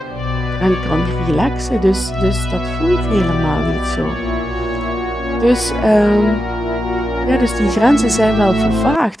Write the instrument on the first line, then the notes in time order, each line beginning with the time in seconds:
pipe organ
0.08 B1 B2 D5
0.34 B4
0.57 C#5
0.81 B4
1.05 F#4 B4
1.30 B4
1.56 F#4
1.80 B4
2.05 B1 B2 E5
2.30 B4
2.54 C#5
2.78 B4
3.01 E4 D5
3.24 G4
3.49 E4
3.74 G4
3.97 A#1 A#2 C#5
4.21 E4
4.45 F#4
4.69 E4
4.91 F#4
5.15 C#4
5.39 F#4 B4
5.62 C#4
5.85 A#1 A#2 A#4
6.09 E4
6.32 F#4
6.56 E4
6.79 F#4
7.03 C#4
7.27 F#4 C#5
7.51 C#4
7.73 A1 A2 E5
7.97 F#4
8.20 G4
8.44 F#4
8.67 C4 C5
8.91 F#3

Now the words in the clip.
en kan relaxen. Dus, dus dat voelt helemaal niet zo. Dus, ehm, ja, dus die grenzen zijn wel vervaagd.